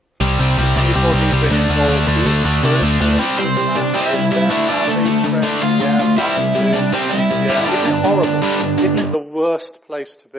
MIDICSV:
0, 0, Header, 1, 4, 480
1, 0, Start_track
1, 0, Key_signature, 0, "major"
1, 0, Tempo, 373367
1, 264, Time_signature, 4, 2, 24, 8
1, 11753, End_track
2, 0, Start_track
2, 0, Title_t, "Overdriven electric guitar"
2, 0, Program_c, 0, 29
2, 4352, Note_on_c, 0, 72, 84
2, 4361, Note_on_c, 0, 60, 74
2, 4799, Note_off_c, 0, 60, 0
2, 4837, Note_off_c, 0, 72, 0
2, 4842, Note_on_c, 0, 74, 91
2, 4848, Note_on_c, 0, 62, 78
2, 5060, Note_off_c, 0, 62, 0
2, 5069, Note_off_c, 0, 74, 0
2, 5074, Note_on_c, 0, 76, 103
2, 5084, Note_on_c, 0, 64, 87
2, 5515, Note_off_c, 0, 76, 0
2, 5521, Note_off_c, 0, 64, 0
2, 5559, Note_on_c, 0, 76, 78
2, 5564, Note_on_c, 0, 64, 69
2, 6001, Note_off_c, 0, 64, 0
2, 6031, Note_on_c, 0, 62, 73
2, 6033, Note_off_c, 0, 76, 0
2, 6039, Note_on_c, 0, 74, 86
2, 6252, Note_off_c, 0, 62, 0
2, 6276, Note_off_c, 0, 74, 0
2, 6278, Note_on_c, 0, 57, 53
2, 6282, Note_on_c, 0, 69, 78
2, 6717, Note_off_c, 0, 69, 0
2, 6718, Note_off_c, 0, 57, 0
2, 7231, Note_on_c, 0, 77, 99
2, 7240, Note_on_c, 0, 65, 73
2, 7902, Note_off_c, 0, 65, 0
2, 7928, Note_off_c, 0, 77, 0
2, 7933, Note_on_c, 0, 76, 93
2, 7960, Note_on_c, 0, 64, 74
2, 8621, Note_off_c, 0, 64, 0
2, 8650, Note_on_c, 0, 74, 87
2, 8679, Note_off_c, 0, 76, 0
2, 8683, Note_on_c, 0, 62, 77
2, 8896, Note_off_c, 0, 62, 0
2, 8898, Note_off_c, 0, 74, 0
2, 8898, Note_on_c, 0, 72, 92
2, 8933, Note_on_c, 0, 60, 69
2, 9124, Note_on_c, 0, 76, 96
2, 9142, Note_off_c, 0, 60, 0
2, 9147, Note_off_c, 0, 72, 0
2, 9164, Note_on_c, 0, 64, 69
2, 9823, Note_off_c, 0, 64, 0
2, 9838, Note_off_c, 0, 76, 0
2, 9844, Note_on_c, 0, 74, 92
2, 9886, Note_on_c, 0, 62, 70
2, 10064, Note_off_c, 0, 74, 0
2, 10080, Note_on_c, 0, 74, 77
2, 10098, Note_off_c, 0, 62, 0
2, 10114, Note_on_c, 0, 62, 69
2, 11479, Note_off_c, 0, 74, 0
2, 11496, Note_off_c, 0, 62, 0
2, 11753, End_track
3, 0, Start_track
3, 0, Title_t, "Distorted electric guitar"
3, 0, Program_c, 1, 30
3, 268, Note_on_c, 1, 48, 93
3, 271, Note_on_c, 1, 55, 94
3, 276, Note_on_c, 1, 60, 113
3, 489, Note_off_c, 1, 48, 0
3, 497, Note_off_c, 1, 55, 0
3, 504, Note_off_c, 1, 60, 0
3, 505, Note_on_c, 1, 48, 80
3, 512, Note_on_c, 1, 55, 80
3, 520, Note_on_c, 1, 60, 89
3, 726, Note_off_c, 1, 48, 0
3, 732, Note_off_c, 1, 55, 0
3, 738, Note_off_c, 1, 60, 0
3, 742, Note_on_c, 1, 48, 86
3, 747, Note_on_c, 1, 55, 82
3, 754, Note_on_c, 1, 60, 83
3, 969, Note_off_c, 1, 48, 0
3, 976, Note_off_c, 1, 55, 0
3, 982, Note_off_c, 1, 60, 0
3, 985, Note_on_c, 1, 48, 76
3, 991, Note_on_c, 1, 55, 83
3, 998, Note_on_c, 1, 60, 91
3, 1212, Note_off_c, 1, 48, 0
3, 1215, Note_off_c, 1, 55, 0
3, 1221, Note_off_c, 1, 60, 0
3, 1227, Note_on_c, 1, 48, 80
3, 1230, Note_on_c, 1, 55, 88
3, 1236, Note_on_c, 1, 60, 93
3, 1442, Note_off_c, 1, 48, 0
3, 1451, Note_off_c, 1, 55, 0
3, 1455, Note_off_c, 1, 60, 0
3, 1458, Note_on_c, 1, 48, 87
3, 1467, Note_on_c, 1, 55, 77
3, 1470, Note_on_c, 1, 60, 82
3, 1689, Note_off_c, 1, 48, 0
3, 1695, Note_off_c, 1, 55, 0
3, 1702, Note_off_c, 1, 60, 0
3, 1704, Note_on_c, 1, 48, 89
3, 1711, Note_on_c, 1, 55, 100
3, 1718, Note_on_c, 1, 60, 94
3, 1930, Note_off_c, 1, 48, 0
3, 1933, Note_off_c, 1, 55, 0
3, 1936, Note_off_c, 1, 60, 0
3, 1947, Note_on_c, 1, 50, 101
3, 1955, Note_on_c, 1, 57, 99
3, 1956, Note_on_c, 1, 62, 106
3, 2167, Note_off_c, 1, 50, 0
3, 2176, Note_off_c, 1, 57, 0
3, 2182, Note_on_c, 1, 50, 103
3, 2183, Note_off_c, 1, 62, 0
3, 2191, Note_on_c, 1, 57, 98
3, 2199, Note_on_c, 1, 62, 108
3, 2404, Note_off_c, 1, 50, 0
3, 2411, Note_off_c, 1, 57, 0
3, 2413, Note_off_c, 1, 62, 0
3, 2420, Note_on_c, 1, 50, 80
3, 2427, Note_on_c, 1, 57, 87
3, 2428, Note_on_c, 1, 62, 87
3, 2643, Note_off_c, 1, 50, 0
3, 2648, Note_off_c, 1, 57, 0
3, 2653, Note_off_c, 1, 62, 0
3, 2658, Note_on_c, 1, 50, 78
3, 2664, Note_on_c, 1, 57, 91
3, 2669, Note_on_c, 1, 62, 90
3, 2892, Note_off_c, 1, 50, 0
3, 2895, Note_off_c, 1, 57, 0
3, 2899, Note_off_c, 1, 62, 0
3, 2907, Note_on_c, 1, 50, 79
3, 2910, Note_on_c, 1, 57, 76
3, 2915, Note_on_c, 1, 62, 98
3, 3128, Note_off_c, 1, 50, 0
3, 3132, Note_off_c, 1, 57, 0
3, 3140, Note_off_c, 1, 62, 0
3, 3144, Note_on_c, 1, 50, 97
3, 3148, Note_on_c, 1, 57, 93
3, 3155, Note_on_c, 1, 62, 96
3, 3370, Note_off_c, 1, 50, 0
3, 3377, Note_off_c, 1, 57, 0
3, 3385, Note_on_c, 1, 50, 83
3, 3386, Note_off_c, 1, 62, 0
3, 3392, Note_on_c, 1, 57, 82
3, 3401, Note_on_c, 1, 62, 91
3, 3619, Note_off_c, 1, 50, 0
3, 3624, Note_off_c, 1, 57, 0
3, 3631, Note_off_c, 1, 62, 0
3, 3634, Note_on_c, 1, 50, 88
3, 3639, Note_on_c, 1, 57, 95
3, 3646, Note_on_c, 1, 62, 90
3, 3852, Note_off_c, 1, 50, 0
3, 3859, Note_off_c, 1, 57, 0
3, 3861, Note_off_c, 1, 62, 0
3, 3867, Note_on_c, 1, 50, 83
3, 3875, Note_on_c, 1, 57, 83
3, 3876, Note_on_c, 1, 62, 100
3, 4091, Note_off_c, 1, 50, 0
3, 4095, Note_off_c, 1, 57, 0
3, 4096, Note_off_c, 1, 62, 0
3, 4103, Note_on_c, 1, 48, 85
3, 4111, Note_on_c, 1, 55, 97
3, 4112, Note_on_c, 1, 60, 105
3, 4329, Note_off_c, 1, 48, 0
3, 4333, Note_off_c, 1, 55, 0
3, 4333, Note_off_c, 1, 60, 0
3, 4351, Note_on_c, 1, 48, 55
3, 4358, Note_on_c, 1, 55, 70
3, 4563, Note_off_c, 1, 48, 0
3, 4567, Note_off_c, 1, 55, 0
3, 4590, Note_on_c, 1, 48, 67
3, 4593, Note_on_c, 1, 55, 82
3, 4803, Note_off_c, 1, 48, 0
3, 4804, Note_off_c, 1, 55, 0
3, 4827, Note_on_c, 1, 48, 75
3, 4835, Note_on_c, 1, 55, 78
3, 5041, Note_off_c, 1, 48, 0
3, 5045, Note_off_c, 1, 55, 0
3, 5067, Note_on_c, 1, 48, 99
3, 5074, Note_on_c, 1, 55, 90
3, 5079, Note_on_c, 1, 60, 98
3, 5291, Note_off_c, 1, 48, 0
3, 5294, Note_off_c, 1, 55, 0
3, 5297, Note_off_c, 1, 60, 0
3, 5313, Note_on_c, 1, 48, 65
3, 5316, Note_on_c, 1, 55, 75
3, 5524, Note_off_c, 1, 48, 0
3, 5526, Note_off_c, 1, 55, 0
3, 5551, Note_on_c, 1, 48, 75
3, 5551, Note_on_c, 1, 55, 78
3, 5763, Note_off_c, 1, 48, 0
3, 5763, Note_off_c, 1, 55, 0
3, 5786, Note_on_c, 1, 50, 97
3, 5788, Note_on_c, 1, 57, 102
3, 5795, Note_on_c, 1, 62, 95
3, 6010, Note_off_c, 1, 50, 0
3, 6011, Note_off_c, 1, 57, 0
3, 6015, Note_off_c, 1, 62, 0
3, 6027, Note_on_c, 1, 50, 89
3, 6029, Note_on_c, 1, 57, 101
3, 6036, Note_on_c, 1, 62, 98
3, 6251, Note_off_c, 1, 50, 0
3, 6251, Note_off_c, 1, 57, 0
3, 6255, Note_off_c, 1, 62, 0
3, 6269, Note_on_c, 1, 50, 65
3, 6277, Note_on_c, 1, 57, 74
3, 6482, Note_off_c, 1, 50, 0
3, 6486, Note_off_c, 1, 57, 0
3, 6504, Note_on_c, 1, 50, 66
3, 6510, Note_on_c, 1, 57, 74
3, 6720, Note_off_c, 1, 50, 0
3, 6723, Note_off_c, 1, 57, 0
3, 6737, Note_on_c, 1, 50, 72
3, 6747, Note_on_c, 1, 57, 79
3, 6956, Note_off_c, 1, 50, 0
3, 6961, Note_off_c, 1, 57, 0
3, 6981, Note_on_c, 1, 50, 83
3, 6987, Note_on_c, 1, 57, 90
3, 6994, Note_on_c, 1, 62, 92
3, 7201, Note_off_c, 1, 50, 0
3, 7211, Note_off_c, 1, 57, 0
3, 7214, Note_off_c, 1, 62, 0
3, 7216, Note_on_c, 1, 50, 65
3, 7227, Note_on_c, 1, 57, 72
3, 7436, Note_off_c, 1, 50, 0
3, 7441, Note_off_c, 1, 57, 0
3, 7460, Note_on_c, 1, 50, 77
3, 7470, Note_on_c, 1, 57, 76
3, 7677, Note_off_c, 1, 50, 0
3, 7682, Note_off_c, 1, 57, 0
3, 7702, Note_on_c, 1, 50, 72
3, 7708, Note_on_c, 1, 57, 81
3, 7918, Note_off_c, 1, 50, 0
3, 7921, Note_off_c, 1, 57, 0
3, 7943, Note_on_c, 1, 48, 104
3, 7951, Note_on_c, 1, 55, 107
3, 7957, Note_on_c, 1, 60, 95
3, 8168, Note_off_c, 1, 48, 0
3, 8169, Note_off_c, 1, 55, 0
3, 8175, Note_off_c, 1, 60, 0
3, 8183, Note_on_c, 1, 48, 65
3, 8185, Note_on_c, 1, 55, 77
3, 8398, Note_off_c, 1, 48, 0
3, 8399, Note_off_c, 1, 55, 0
3, 8424, Note_on_c, 1, 48, 69
3, 8433, Note_on_c, 1, 55, 75
3, 8639, Note_off_c, 1, 48, 0
3, 8644, Note_off_c, 1, 55, 0
3, 8662, Note_on_c, 1, 48, 66
3, 8665, Note_on_c, 1, 55, 83
3, 8878, Note_off_c, 1, 48, 0
3, 8880, Note_off_c, 1, 55, 0
3, 8904, Note_on_c, 1, 48, 74
3, 8906, Note_on_c, 1, 55, 94
3, 8915, Note_on_c, 1, 60, 101
3, 9129, Note_off_c, 1, 48, 0
3, 9130, Note_off_c, 1, 55, 0
3, 9134, Note_off_c, 1, 60, 0
3, 9153, Note_on_c, 1, 48, 66
3, 9160, Note_on_c, 1, 55, 78
3, 9363, Note_off_c, 1, 48, 0
3, 9367, Note_off_c, 1, 55, 0
3, 9392, Note_on_c, 1, 48, 81
3, 9394, Note_on_c, 1, 55, 84
3, 9603, Note_off_c, 1, 48, 0
3, 9604, Note_off_c, 1, 55, 0
3, 9625, Note_on_c, 1, 43, 92
3, 9635, Note_on_c, 1, 50, 95
3, 9636, Note_on_c, 1, 55, 91
3, 9849, Note_off_c, 1, 43, 0
3, 9854, Note_off_c, 1, 50, 0
3, 9855, Note_off_c, 1, 55, 0
3, 9865, Note_on_c, 1, 43, 88
3, 9870, Note_on_c, 1, 50, 106
3, 9874, Note_on_c, 1, 55, 108
3, 10089, Note_off_c, 1, 43, 0
3, 10092, Note_off_c, 1, 50, 0
3, 10093, Note_off_c, 1, 55, 0
3, 10103, Note_on_c, 1, 43, 64
3, 10111, Note_on_c, 1, 50, 79
3, 10318, Note_off_c, 1, 43, 0
3, 10322, Note_off_c, 1, 50, 0
3, 10345, Note_on_c, 1, 43, 65
3, 10349, Note_on_c, 1, 50, 77
3, 10559, Note_off_c, 1, 43, 0
3, 10561, Note_off_c, 1, 50, 0
3, 10584, Note_on_c, 1, 43, 68
3, 10588, Note_on_c, 1, 50, 78
3, 10799, Note_off_c, 1, 43, 0
3, 10801, Note_off_c, 1, 50, 0
3, 10823, Note_on_c, 1, 43, 78
3, 10827, Note_on_c, 1, 50, 96
3, 10830, Note_on_c, 1, 55, 101
3, 11043, Note_off_c, 1, 43, 0
3, 11050, Note_off_c, 1, 50, 0
3, 11051, Note_off_c, 1, 55, 0
3, 11059, Note_on_c, 1, 43, 69
3, 11065, Note_on_c, 1, 50, 76
3, 11270, Note_off_c, 1, 43, 0
3, 11275, Note_off_c, 1, 50, 0
3, 11285, Note_on_c, 1, 43, 75
3, 11291, Note_on_c, 1, 50, 79
3, 11509, Note_off_c, 1, 43, 0
3, 11512, Note_off_c, 1, 50, 0
3, 11536, Note_on_c, 1, 43, 66
3, 11539, Note_on_c, 1, 50, 77
3, 11753, Note_off_c, 1, 43, 0
3, 11753, Note_off_c, 1, 50, 0
3, 11753, End_track
4, 0, Start_track
4, 0, Title_t, "Picked electric bass"
4, 0, Program_c, 2, 34
4, 266, Note_on_c, 2, 36, 86
4, 468, Note_off_c, 2, 36, 0
4, 507, Note_on_c, 2, 36, 85
4, 708, Note_off_c, 2, 36, 0
4, 746, Note_on_c, 2, 36, 84
4, 948, Note_off_c, 2, 36, 0
4, 979, Note_on_c, 2, 36, 83
4, 1183, Note_off_c, 2, 36, 0
4, 1229, Note_on_c, 2, 36, 87
4, 1429, Note_off_c, 2, 36, 0
4, 1459, Note_on_c, 2, 36, 85
4, 1663, Note_off_c, 2, 36, 0
4, 1700, Note_on_c, 2, 36, 86
4, 1904, Note_off_c, 2, 36, 0
4, 1933, Note_on_c, 2, 38, 84
4, 2140, Note_off_c, 2, 38, 0
4, 2175, Note_on_c, 2, 38, 86
4, 2381, Note_off_c, 2, 38, 0
4, 2421, Note_on_c, 2, 38, 79
4, 2624, Note_off_c, 2, 38, 0
4, 2664, Note_on_c, 2, 38, 95
4, 2866, Note_off_c, 2, 38, 0
4, 2899, Note_on_c, 2, 38, 84
4, 3103, Note_off_c, 2, 38, 0
4, 3142, Note_on_c, 2, 38, 90
4, 3345, Note_off_c, 2, 38, 0
4, 3386, Note_on_c, 2, 48, 91
4, 3587, Note_off_c, 2, 48, 0
4, 3620, Note_on_c, 2, 38, 90
4, 3824, Note_off_c, 2, 38, 0
4, 3861, Note_on_c, 2, 38, 86
4, 4064, Note_off_c, 2, 38, 0
4, 11753, End_track
0, 0, End_of_file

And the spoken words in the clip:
Has anybody been involved even peripherally with that? In their family, friends? Yeah, us too. Yeah. Isn't it horrible? Isn't it the worst place to be?